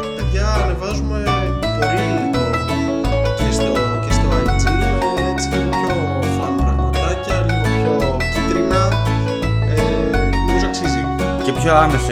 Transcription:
Already playing: D3 A3 D4 F#4
0.03 C#5
0.19 B1 B2 B4
0.54 D3 B3 D4 F#4 D5 F#5
0.90 C#2 F#2
1.26 B1 D3 B3 D4 F#4 D5 F#5
1.46 D4 F#4
1.62 A1 A2 E4 E5
1.82 C#4 F#5
1.97 E3 A3 C#4 E4 B4 C#5 A5
2.17 C#4 E4 A4
2.33 E1 E2 B4 E5
2.53 E4 E5
2.68 E3 A3 C#4 E4 A4 C#5 A5
2.88 C#4
3.04 A1 A2 B3 C#5
3.12 C#4
3.24 B4
3.38 B1 E3 A3 C#4 E4 A4 C#5 A5
3.59 C#4 C#5
3.75 A1 E2 B4 E5
3.94 E4
4.10 G1 E3 A3 C#4 E4 A4 C#5 A5
4.30 B4 E5
4.46 F#1 F#2 F#4 F#5
4.66 F#4 F#5
4.80 F#3 A#3 C#4 F#4 C#5 F#5
5.02 F#4 A#5
5.17 C#2 C#3 F#4 A#5
5.36 F#4 F#5
5.51 F#3 A#3 C#4 F#4 C#5 F#5
5.72 F#4 A#5
5.87 F#1 F#2 F#4 F#5
6.07 C#4
6.22 F#3 A#3 C#4 F#4 C#5 F#5
6.42 C#4 F#4
6.58 C#2 F#2 F#4
6.79 F#4
6.93 G2 A#3 F#4 C#5 F#5
7.14 C#4
7.29 A1 A2 C#4 E5
7.49 F#5
7.64 E3 A3 C#4 E4 A4 C#5 A5
7.85 B4
8.00 E1 E2 E4 E5
8.20 A4 E5
8.34 E3 A3 C#4 E4 C#5 A5
8.55 C#4
8.70 A1 A2 C#4 C#5
8.91 E4 B4
9.05 E3 A3 C#4 E4 A4 C#5 A5
9.26 B4 C#5
9.42 A1 E2 E4 E5
9.62 A4
9.77 G1 E3 A3 C#4 E4 C#5 A5
9.98 C#4
10.13 F#1 F#2 F#4 F#5
10.33 A#5
10.48 F#3 A#3 C#4 F#4 C#5 F#5
10.68 F#4
10.84 C#2 C#3 F#4 F#5
11.04 F#4
11.18 F#3 A#3 C#4 F#4 C#5 F#5
11.39 C#4 F#4 B4
11.55 B1 B2 B3
11.75 F#4
11.89 D3 B3 D4 F#4 D5 F#5

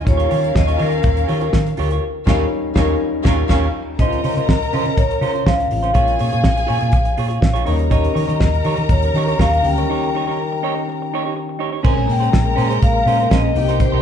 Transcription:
0.04 D#2 D#3 G3 C#4 A#4 F5, muted clean electric guitar stroke, kick, closed hi-hat
0.08 F4 C#5
0.17 F4 G4 C#5, closed hi-hat
0.29 D#3 F4 G4 C#5, open hi-hat
0.43 muted clean electric guitar stroke, closed hi-hat
0.55 D#2 D#5, muted clean electric guitar stroke, kick, snare
0.67 F4 G4 C#5, closed hi-hat
0.78 D#3 F4 G4 C#5, open hi-hat
0.82 A#4
0.91 muted clean electric guitar stroke, closed hi-hat
1.03 D#2, muted clean electric guitar stroke, kick, closed hi-hat
1.17 muted clean electric guitar stroke, closed hi-hat
1.28 D#3 F4 G4 C#5, open hi-hat
1.40 F4 G4 C#5, closed hi-hat
1.53 D#3, muted clean electric guitar stroke, kick, snare
1.66 muted clean electric guitar stroke, closed hi-hat
1.77 D2 F4 G4 C#5, open hi-hat
1.91 F4 G4 C#5, closed hi-hat
2.26 D#2 D#3 G3 C#4 D#4 F4 G4 A#4 C#5 F5, kick, snare, crash
2.74 D#2 D#3 G3 C#4 D#4 F4 G4 A#4 C#5 F5, kick, snare
3.23 D#2 C#4 F4 A#4 F5, kick, snare
3.27 G4 C#5
3.48 D#2 C#4 G4 A#4 C#5 F5, kick, snare, crash
3.52 F4
3.98 C#2 C3 C#3 G#3 C#4 D#4 F4 A#4 D#5 A#5, kick, closed hi-hat
4.02 C5
4.07 F4
4.12 closed hi-hat
4.24 C#3 C#4 F4 C5, open hi-hat
4.37 C#3 C#4 F4 C5, closed hi-hat
4.48 C#2, kick, snare
4.62 muted clean electric guitar stroke, closed hi-hat
4.73 C#3 C#4 F4 C5, open hi-hat
4.86 C#3, muted clean electric guitar stroke, closed hi-hat
4.97 C#2 C#5, muted clean electric guitar stroke, kick, closed hi-hat
5.11 muted clean electric guitar stroke, closed hi-hat
5.21 C#3 C#4 F4 C5, open hi-hat
5.34 C#4 F4 C5, closed hi-hat
5.46 C#2 C#4 F4 C5 F5, kick, snare
5.57 muted clean electric guitar stroke, closed hi-hat
5.70 A1 C#3 G#3 C4 F4 F5, muted clean electric guitar stroke, open hi-hat
5.83 C#4 F4 C5, closed hi-hat
5.94 A#1 C#3 G#3 A#3 F4 G#4 C#5 G#5, kick, closed hi-hat
6.08 closed hi-hat
6.19 A#2 F4 G#4 C#5, open hi-hat
6.32 A#2 F4 G#4 C#5, closed hi-hat
6.44 A#1, kick, snare
6.56 muted clean electric guitar stroke, closed hi-hat
6.67 A#2 F4 G#4 C#5, open hi-hat
6.80 A#2, muted clean electric guitar stroke, closed hi-hat
6.91 A#1, muted clean electric guitar stroke, kick, closed hi-hat
7.05 muted clean electric guitar stroke, closed hi-hat
7.17 A#2 F4 G#4 C#5, open hi-hat
7.28 F4 G#4 C#5, closed hi-hat
7.41 A#1, muted clean electric guitar stroke, kick, snare
7.53 F4 G#4 C#5, closed hi-hat
7.65 D#2 C#3 G3 A#3 D#4 G4 A#4 C#5 A#5, open hi-hat
7.78 muted clean electric guitar stroke, closed hi-hat
7.90 D#3 C#4 D#4 G4 C#5 D#5, kick, closed hi-hat
8.04 closed hi-hat
8.14 D#3 D#4 G4 C#5, open hi-hat
8.28 D#3 D#4 G4 C#5, closed hi-hat
8.40 D#2, kick, snare
8.53 muted clean electric guitar stroke, closed hi-hat
8.64 D#3 D#4 G4 C#5, open hi-hat
8.77 D#3, muted clean electric guitar stroke, closed hi-hat
8.89 D#2 C#5, muted clean electric guitar stroke, kick, closed hi-hat
9.02 muted clean electric guitar stroke, closed hi-hat
9.14 D#3 D#4 G4 C#5, open hi-hat
9.28 D#4 G4 C#5, closed hi-hat
9.39 D#2 D#4 G4 C#5 F5, kick, snare
9.52 muted clean electric guitar stroke, closed hi-hat
9.62 D2 C#3 G3 A#3 C#4 G5, muted clean electric guitar stroke, open hi-hat
9.78 D#4 G4 C#5, closed hi-hat
9.89 D#4 G4 C#5
10.15 D#4 G4 C#5
10.27 D#4 G4 C#5
10.52 muted clean electric guitar stroke
10.63 D#4 G4 C#5
10.77 muted clean electric guitar stroke
10.88 muted clean electric guitar stroke
11.02 muted clean electric guitar stroke
11.14 D#4 G4 C#5
11.25 D#4 G4 C#5
11.36 muted clean electric guitar stroke
11.49 muted clean electric guitar stroke
11.59 D#4 G4 C#5
11.72 D#4 G4 C#5
11.83 A#1 C3 C#3 G#3 A#3 C4 C#4 G#4 A#4 C5 G#5 A#5, kick, crash
11.90 C#3
11.96 A#1, muted clean electric guitar stroke
12.06 A#2, muted clean electric guitar stroke, open hi-hat
12.11 G5
12.20 C#4 G#4 C5, closed hi-hat
12.31 A#1, muted clean electric guitar stroke, kick, snare, closed hi-hat
12.45 muted clean electric guitar stroke
12.56 A#2 C#4 G#4 C5, open hi-hat
12.70 C#4 G#4 C5, closed hi-hat
12.81 A#1 F5, muted clean electric guitar stroke, kick, closed hi-hat
12.94 muted clean electric guitar stroke
13.05 A#2 C#4 G#4 C5, open hi-hat
13.20 C#4 G#4 C5, closed hi-hat
13.30 A#1 C#4 G#4 C5 D#5, kick, snare, closed hi-hat
13.44 muted clean electric guitar stroke
13.55 C2 C3 D#3 A#3 C4 D#4 G4 G5, muted clean electric guitar stroke, open hi-hat
13.69 D#4 A#4 C5, closed hi-hat
13.80 C5, muted clean electric guitar stroke, kick, closed hi-hat
13.92 C2 D#4 A#4 C5

